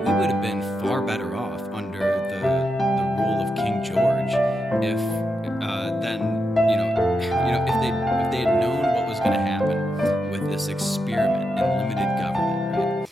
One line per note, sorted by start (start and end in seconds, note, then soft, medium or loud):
0.06 2.37 G2 medium
0.06 1.58 B4 medium
0.06 1.57 G5 medium
0.83 2.37 B3 soft
0.83 2.37 D4 soft
0.83 2.37 G4 soft
2.01 2.42 D5 medium
2.42 3.95 C3 medium
2.42 3.55 G4 soft
2.42 2.82 E5 medium
2.79 3.56 G3 soft
2.79 3.16 G5 medium
3.18 4.67 E3 soft
3.18 3.58 G5 medium
3.58 4.68 G3 soft
3.58 3.97 F5 medium
3.96 4.69 C3 soft
3.96 4.35 E5 medium
4.33 4.72 D5 medium
4.71 6.19 A2 medium
4.71 6.18 E4 soft
4.71 6.17 C5 medium
5.09 5.82 E3 soft
5.47 6.93 C4 soft
5.84 6.94 E3 soft
6.21 6.94 A2 medium
6.56 6.97 E5 medium
6.96 9.21 F2 medium
6.96 8.07 A4 medium
6.96 7.35 F5 medium
7.31 7.72 G5 medium
7.35 8.83 C3 soft
7.69 9.21 A3 soft
7.69 8.02 A5 medium
8.02 8.09 G5 medium
8.07 9.22 C4 soft
8.07 8.48 F5 medium
8.45 9.23 F4 soft
8.45 8.86 E5 medium
8.83 9.25 F5 medium
9.21 9.59 C5 soft
9.21 9.59 G5 medium
9.25 10.00 G2 medium
9.60 10.01 D3 soft
9.60 10.02 C5 medium
9.99 11.57 G2 medium
9.99 11.17 B4 soft
9.99 11.16 D5 medium
10.41 11.57 D3 soft
10.81 11.58 G3 soft
11.12 11.20 F5 soft
11.17 11.60 E5 medium
11.21 11.60 B3 soft
11.57 13.05 C3 medium
11.57 12.73 C5 soft
11.57 12.00 F5 medium
11.97 13.05 G3 soft
11.97 12.38 G5 medium
12.35 13.05 E3 soft
12.35 12.76 A5 medium
12.73 13.05 G4 soft
12.73 13.05 F5 medium